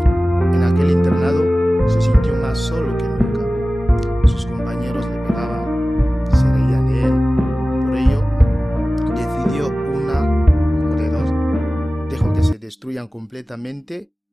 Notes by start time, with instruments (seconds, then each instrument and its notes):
Already playing: tenor saxophone F4
0.05 upright bass F2, grand piano F3, string section F4 C5 A5 D#6, kick, closed hi-hat
0.40 grand piano C4, tenor saxophone G4, closed hi-hat
0.76 grand piano F3, tenor saxophone A4, closed hi-hat
1.10 grand piano C4, tenor saxophone A4, snare, closed hi-hat
1.45 closed hi-hat
1.79 upright bass A1, tenor saxophone C5, closed hi-hat
2.13 upright bass A#1, grand piano A#3, string section G4 D#5 A#5 D#6, tenor saxophone A#4, kick, closed hi-hat
2.49 grand piano A#3, closed hi-hat
2.83 grand piano A#3, tenor saxophone G4, snare, closed hi-hat
3.18 upright bass A#1, grand piano A#3, tenor saxophone G#4, string section G#4 F5 A#5 D6, snare, closed hi-hat
3.54 grand piano A#3, closed hi-hat
3.88 upright bass G#1, grand piano A#3, tenor saxophone F4, kick, closed hi-hat
4.24 upright bass A#1, grand piano A#3, string section F4 D5, kick, closed hi-hat
4.59 grand piano A#3, tenor saxophone D4, closed hi-hat
4.94 grand piano A#3, tenor saxophone D4, closed hi-hat
5.28 grand piano A#3, tenor saxophone F4, snare, closed hi-hat
5.64 tenor saxophone D#4, closed hi-hat
5.98 upright bass A#1, tenor saxophone D4, closed hi-hat
6.33 upright bass C2, grand piano C4, string section G4 C5 D#6, kick, closed hi-hat
6.68 grand piano G4, closed hi-hat
7.03 grand piano C4, tenor saxophone C4, closed hi-hat
7.37 grand piano G4, snare, closed hi-hat
7.72 closed hi-hat
8.06 upright bass G#1, tenor saxophone D4, kick, closed hi-hat
8.40 upright bass A#1, grand piano A#3, string section F4 D5 D6, kick, closed hi-hat
8.75 grand piano A#3, tenor saxophone D#4, closed hi-hat
9.10 grand piano A#3, tenor saxophone F4, closed hi-hat
9.44 grand piano A#3, tenor saxophone G4, snare, closed hi-hat
9.79 closed hi-hat
10.13 upright bass D2, tenor saxophone F4, closed hi-hat
10.46 upright bass D#2, grand piano D#3, tenor saxophone D4, string section G4 D5 D6, kick, closed hi-hat
10.82 grand piano A#3, closed hi-hat
11.17 grand piano D#3, tenor saxophone C4, snare, closed hi-hat
11.52 grand piano A#3, tenor saxophone D4, snare
12.21 upright bass G1, tenor saxophone D#4, mid tom
12.38 floor tom